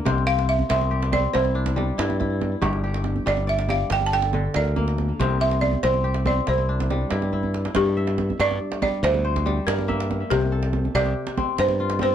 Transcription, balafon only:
0.27 F5
0.49 E5
0.70 E5
1.13 D5
1.34 C5
3.28 D5
3.49 E5
3.70 F5
3.92 G5
4.06 A5
4.13 G5
4.56 D5
5.41 E5
5.61 D5
5.83 C5
6.27 D5
6.49 C5
7.76 G4
8.41 D5
8.82 D5
9.04 C5
9.67 A#4
10.30 G4
10.95 D5
11.59 C5
12.03 C5

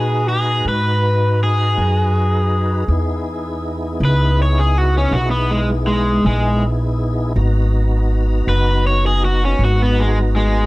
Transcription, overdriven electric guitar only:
Already playing: G#4
0.29 G#4
0.69 B4
1.43 G#4
4.05 B4
4.42 C#5
4.59 G#4
4.78 F#4
4.98 C#4
5.13 F#4
5.31 B3
5.51 G#3
5.87 G#3
6.26 G#3
8.49 B4
8.87 C#5
9.07 G#4
9.25 F#4
9.45 C#4
9.65 F#4
9.83 B3
10.00 G#3
10.36 G#3

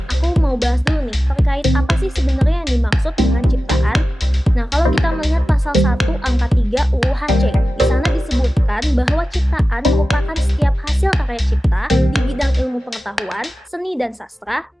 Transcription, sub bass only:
0.10 C2
0.62 C2
1.13 C2
1.64 C2
2.16 C2
2.67 C2
3.18 C2
3.69 C2
4.21 C2
4.72 C2
5.23 C2
5.75 C2
6.26 C2
6.77 C2
7.28 C2
7.80 C2
8.31 C2
8.82 C2
9.34 C2
9.85 C2
10.36 C2
10.87 C2
11.39 C2
11.90 C2
12.41 C2

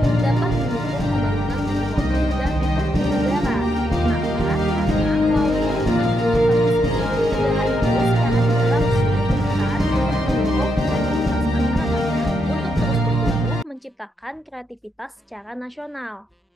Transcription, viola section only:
0.03 F4
0.19 A#4
0.35 F4
0.52 A#4
0.67 F4
0.85 A#4
1.01 G4
1.16 A#4
1.32 G4
1.47 A#4
1.64 G4
1.81 A#4
1.97 D#5
2.13 C5
2.29 D#5
2.44 C5
2.60 D#5
2.78 C5
2.95 G4
3.11 A#4
3.26 G4
3.43 A#4
3.58 G4
3.75 A#4
3.89 G4
4.05 A#4
4.21 G4
4.38 A#4
4.55 G4
4.71 A#4
4.87 G#4
5.02 A#4
5.21 G#4
5.38 A#4
5.53 G#4
5.70 A#4
5.87 F4
6.04 A#4
6.21 F4
6.36 A#4
6.52 F4
6.68 A#4
6.83 G#4
6.99 A#4
7.16 G#4
7.34 A#4
7.49 G#4
7.66 A#4
7.82 F4
7.98 A#4
8.15 F4
8.30 A#4
8.47 F4
8.65 A#4
8.81 G4
8.97 A#4
9.15 G4
9.30 A#4
9.47 G4
9.62 A#4
9.78 G4
9.94 C5
10.10 G4
10.27 C5
10.44 G4
10.60 C5
10.77 G4
10.92 A#4
11.09 G4
11.26 A#4
11.43 G4
11.60 A#4
11.76 G4
11.93 A#4
12.10 G4
12.27 A#4
12.42 G4
12.59 A#4
12.77 F4
12.94 A#4
13.10 F4
13.29 A#4
13.44 F4

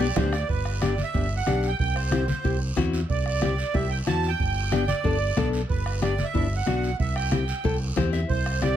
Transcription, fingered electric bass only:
Already playing: B1
0.17 D2
0.49 G1
1.14 G1
1.47 B1
1.79 C2
2.45 C2
2.77 E2
3.10 C2
3.74 C2
4.07 E2
4.40 G1
5.05 G1
5.37 B1
5.70 G1
6.35 G1
6.67 B1
7.00 C2
7.65 C2
7.97 E2
8.30 C2

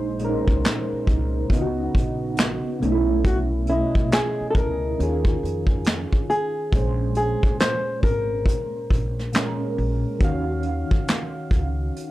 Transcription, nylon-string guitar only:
3.26 F#4
3.70 E4
4.13 G#4
4.50 A4
4.57 A#4
6.30 G#4
7.17 G#4
7.60 C5
8.04 A#4

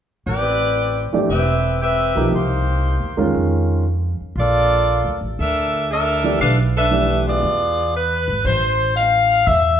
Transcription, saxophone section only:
0.27 C4 G4 B4 D5
1.30 C4 G4 B4 E5
1.82 C4 G4 B4 E5
2.34 A#3 D#4 G4 C5
4.38 A#3 F4 A4 D5
5.39 D4 A4 A#4 E5
5.91 D4 A4 A#4 E5
6.41 D4 A4 B4 F5
6.77 D4 A4 B4 E5
7.27 B3 F4 G#4 D5
7.96 B4
8.46 C5
8.96 F5
9.46 E5

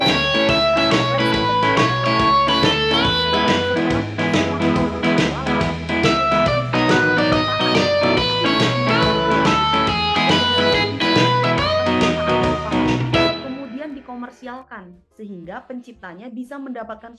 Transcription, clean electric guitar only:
Already playing: A2 A3 C#4 E4
0.34 A2 A3 C#4 E4
0.76 A2 A3 C#4 E4
1.19 A2 A3 C#4 E4
1.63 A2 A3 C#4 E4
2.06 A2 A3 C#4 E4
2.47 A2 A3 C#4 E4
2.91 A2 A3 C#4 E4
3.33 E3 G#3 B3 E4
3.76 E3 G#3 B3 E4
4.18 E3 G#3 B3 E4
4.60 E3 G#3 B3 E4
5.03 E3 G#3 B3 E4
5.46 E3 G#3 B3 E4
5.89 E3 G#3 B3 E4
6.31 E3 G#3 B3 E4
6.73 B2 F#3 B3 D#4
7.17 B2 F#3 B3 D#4
7.59 B2 F#3 B3 D#4
8.01 B2 F#3 B3 D#4
8.44 A2 A3 C#4 E4
8.86 A2 A3 C#4 E4
9.30 A2 A3 C#4 E4
9.73 A2 A3 C#4 E4
10.16 E3 G#3 B3 E4
10.58 E3 G#3 B3 E4
11.00 E3 G#3 B3 E4
11.44 E3 G#3 B3 E4
11.86 B2 F#3 B3 D#4
12.27 B2 F#3 B3 D#4
12.71 B2 F#3 B3 D#4
13.13 E3 G#3 B3 E4

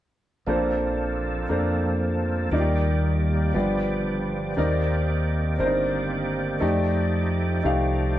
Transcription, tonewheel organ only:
0.47 F3 A#3 C4 D4 A4
2.52 D#3 G3 A#3 G4 D5
3.54 F3 B3 D5
4.58 D#3 A#3 C4
6.61 F3 A3 D#4

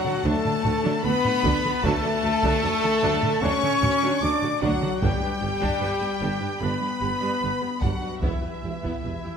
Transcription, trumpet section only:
Already playing: F#4
0.25 A4
1.04 B4
1.84 A4
3.42 C#5
4.22 D5
4.63 F#4
5.03 G4
6.61 B4
7.83 F#4
8.23 E4

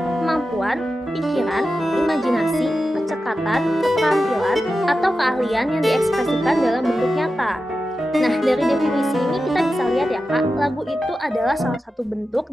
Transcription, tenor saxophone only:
Already playing: B3
1.22 D4
1.51 G4
1.65 F4
1.80 E4
2.08 G4
2.23 F4
2.38 E4
2.53 D#4
3.54 E4
3.83 B4
3.97 A4
4.11 G4
4.40 B4
4.55 A4
4.65 F#4
4.70 G4
4.84 F4
5.83 A4
6.13 G4
6.28 D4
6.42 E4
6.85 F#4
8.14 D#4
8.42 G#4
8.61 E4
8.80 D#4
8.89 C#4
9.14 B3
9.38 C4
9.48 D4
9.58 E4
9.73 F#4

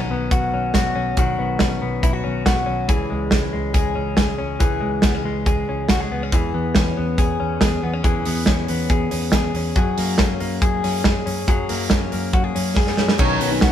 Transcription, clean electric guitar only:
Already playing: D#3 F#4
0.00 C#4
0.11 B3
0.32 F#4
0.54 C#4
0.74 F#4
0.95 C#4
1.18 D#3 F#4
1.39 B3
1.60 C#4
1.82 B3
2.03 E4
2.13 F#4
2.24 C#4
2.46 F#4
2.66 C#4
2.89 E3 G#4
3.10 G#3
3.32 C#4
3.53 G#3
3.74 G#4
3.95 C#4
4.17 G#4
4.38 C#4
4.60 E3 G#4
4.80 G#3
5.03 B3
5.15 C#4
5.25 G#3
5.47 G#4
5.69 C#4
5.90 F#4
6.00 G#4
6.12 B3
6.23 C#4
6.33 E3 G#4
6.54 B3
6.76 C#4
6.97 B3
7.19 G#4
7.40 C#4
7.62 G#4
7.83 B3
7.93 C#4
8.04 E3 G#4
8.26 B3
8.47 C#4
8.69 B3
8.90 G#4
9.11 C#4
9.33 G#4
9.56 C#4
9.77 F#3 G#4
9.99 A#3
10.19 C#4
10.40 A#3
10.62 G#4
10.84 C#4
11.05 G#4
11.26 C#4
11.48 F#3 G#4
11.69 A#3
11.90 C#4
12.12 A#3
12.34 F#4
12.44 G#4
12.55 C#4
12.77 G#4
12.98 C#4
13.19 D#3
13.41 B3
13.63 F#4

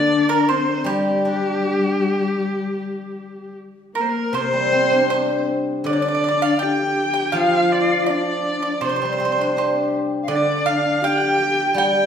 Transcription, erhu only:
Already playing: D5
0.30 A#4
0.49 C5
0.87 G4
3.96 A#4
4.01 C5
4.10 A#4
4.34 C5
5.87 D5
6.63 G5
7.37 F5
7.72 D5
8.11 D5
8.85 C5
10.32 D5
10.67 F5
11.04 G5
11.76 G5

